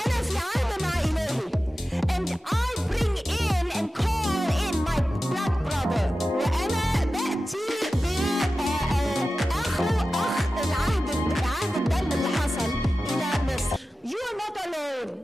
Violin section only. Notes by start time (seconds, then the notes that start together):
3.99 D#5 C#6
5.71 G#4 C6
7.93 D#5 C#6
9.65 G#4 C6
11.86 D#5 C#6
13.58 G#4 D#5 C6